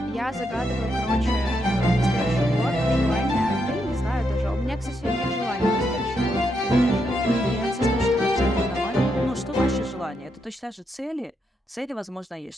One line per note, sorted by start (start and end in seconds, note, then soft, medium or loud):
0.00 0.32 G1 loud
0.00 0.12 D4 medium
0.14 0.33 C4 medium
0.32 0.40 F3 medium
0.32 0.40 B3 medium
0.32 0.50 F5 loud
0.32 0.50 F5 medium
0.51 1.01 C2 loud
0.51 0.88 E3 medium
0.51 0.59 C4 medium
0.51 0.59 G4 medium
0.51 0.88 E5 loud
0.51 0.89 E5 medium
0.70 0.78 C4 medium
0.70 0.78 G4 medium
0.88 1.07 G3 loud
0.88 0.97 C4 medium
0.88 0.97 G4 medium
0.88 1.07 G5 loud
1.07 1.57 C2 loud
1.07 1.15 A3 loud
1.07 1.16 C4 medium
1.07 1.16 F4 medium
1.07 1.15 A5 loud
1.26 1.33 B3 loud
1.26 1.35 C4 medium
1.26 1.34 F4 medium
1.26 1.45 B5 loud
1.26 1.34 B5 loud
1.45 1.63 A3 loud
1.45 1.54 C4 medium
1.45 1.53 F4 medium
1.45 1.63 A5 loud
1.45 1.53 A5 loud
1.63 2.13 B1 loud
1.63 1.71 G3 loud
1.63 1.72 D4 loud
1.63 1.72 F4 loud
1.63 1.81 G5 loud
1.63 1.71 G5 loud
1.81 1.89 F3 loud
1.81 1.91 D4 medium
1.81 1.90 F4 medium
1.81 2.00 F5 loud
1.81 1.90 F5 loud
2.00 2.19 G3 loud
2.00 2.09 D4 medium
2.00 2.08 F4 medium
2.00 2.18 G5 loud
2.00 2.08 G5 loud
2.18 2.68 B1 loud
2.18 2.37 E3 loud
2.18 2.27 D4 loud
2.18 2.27 F4 loud
2.18 2.37 E5 loud
2.18 2.27 E5 loud
2.36 2.56 D3 loud
2.36 2.45 D4 medium
2.36 2.45 F4 loud
2.36 2.55 D5 loud
2.36 2.56 D5 loud
2.55 2.74 F3 loud
2.55 2.64 D4 medium
2.55 2.64 F4 medium
2.55 2.74 F5 loud
2.55 2.64 F5 loud
2.74 3.26 C2 loud
2.74 3.11 E3 loud
2.74 3.27 C4 loud
2.74 3.26 E4 loud
2.74 3.11 E5 loud
3.10 3.30 G3 loud
3.10 3.18 G5 loud
3.10 3.30 G5 loud
3.29 3.86 G1 medium
3.29 3.38 A3 loud
3.29 3.86 B3 loud
3.29 3.87 F4 loud
3.29 3.37 A5 loud
3.29 3.49 A5 loud
3.49 3.57 G3 medium
3.49 3.68 G5 loud
3.49 3.69 G5 loud
3.68 3.76 D3 medium
3.68 3.87 D5 loud
3.68 3.77 D5 medium
3.87 4.84 C2 medium
3.87 4.83 C3 medium
3.87 4.41 C4 medium
3.87 4.40 E4 medium
3.87 4.84 C5 loud
3.87 4.83 C5 medium
4.46 4.53 E4 medium
4.65 4.73 D4 medium
4.84 4.92 C4 medium
4.84 4.92 G4 medium
4.84 4.92 G5 medium
5.03 5.11 C2 loud
5.03 5.12 C2 loud
5.03 5.21 A3 medium
5.03 5.21 F4 loud
5.03 5.41 F4 loud
5.03 5.41 F5 loud
5.22 5.30 C2 medium
5.22 5.31 C2 medium
5.22 5.31 F3 medium
5.22 5.31 C4 medium
5.42 5.60 G4 loud
5.42 5.60 G5 loud
5.60 5.67 C2 loud
5.60 5.68 C2 loud
5.60 5.78 A3 loud
5.60 5.78 F4 loud
5.60 5.79 A4 loud
5.60 5.78 A5 loud
5.79 5.86 C2 medium
5.79 5.87 F3 medium
5.79 5.87 C4 medium
5.79 5.98 B4 loud
5.79 5.97 B5 loud
5.97 6.05 C2 medium
5.97 6.05 C3 medium
5.97 6.05 A3 medium
5.97 6.16 A4 loud
5.97 6.15 A5 loud
6.15 6.23 C2 loud
6.15 6.33 B3 loud
6.15 6.33 F4 loud
6.15 6.34 G4 loud
6.15 6.23 G5 loud
6.34 6.41 C2 medium
6.34 6.41 G3 medium
6.34 6.41 D4 medium
6.34 6.53 F4 loud
6.34 6.52 F5 loud
6.52 6.71 G4 loud
6.52 6.70 G5 loud
6.70 6.77 C2 loud
6.70 6.78 C2 loud
6.70 6.87 B3 loud
6.70 6.79 E4 loud
6.70 6.87 F4 loud
6.70 6.90 E5 loud
6.88 6.96 C2 medium
6.88 6.95 G3 medium
6.88 6.95 D4 medium
6.88 7.07 D4 medium
6.88 7.07 D5 loud
7.06 7.14 C2 medium
7.06 7.14 F3 loud
7.06 7.14 B3 medium
7.06 7.25 F4 loud
7.06 7.25 F5 loud
7.25 7.32 C2 loud
7.25 7.33 C2 loud
7.25 7.42 A#3 loud
7.25 7.42 C4 loud
7.25 7.62 E4 loud
7.25 7.63 E5 loud
7.43 7.51 C2 medium
7.43 7.52 C2 medium
7.43 7.51 G3 medium
7.43 7.51 A#3 medium
7.62 7.70 G4 loud
7.62 7.70 G5 loud
7.81 7.88 C2 loud
7.81 7.89 C2 loud
7.81 7.98 A#3 loud
7.81 7.98 C4 loud
7.81 7.99 A4 loud
7.81 7.89 A5 loud
7.98 8.07 C2 medium
7.98 8.08 C2 medium
7.98 8.06 G3 loud
7.98 8.07 A#3 medium
7.98 8.17 A#4 loud
7.98 8.07 A#5 loud
8.18 8.26 C2 medium
8.18 8.26 E3 medium
8.18 8.26 G3 loud
8.18 8.37 G4 loud
8.18 8.37 G5 loud
8.36 8.45 C2 loud
8.36 8.55 G#3 loud
8.36 8.55 C4 loud
8.36 8.44 F4 loud
8.36 8.56 F5 loud
8.55 8.64 C2 medium
8.55 8.65 C2 medium
8.55 8.64 F3 medium
8.55 8.64 G#3 loud
8.55 8.63 E4 loud
8.55 8.64 E5 loud
8.75 8.95 F4 loud
8.75 8.83 F5 loud
8.94 9.03 C2 loud
8.94 9.04 C2 loud
8.94 9.14 G#3 loud
8.94 9.14 C4 loud
8.94 9.14 D4 loud
8.94 9.02 D5 loud
9.13 9.23 C2 medium
9.13 9.24 C2 medium
9.13 9.23 F3 medium
9.13 9.23 G#3 loud
9.13 9.36 C4 medium
9.13 9.34 C5 medium
9.35 9.43 C2 medium
9.35 9.44 C2 medium
9.35 9.43 C3 medium
9.35 9.43 F3 medium
9.53 9.76 C2 loud
9.53 9.77 C2 loud
9.53 9.76 G3 loud
9.53 9.77 C4 loud
9.53 9.76 E4 loud
9.53 9.75 C5 loud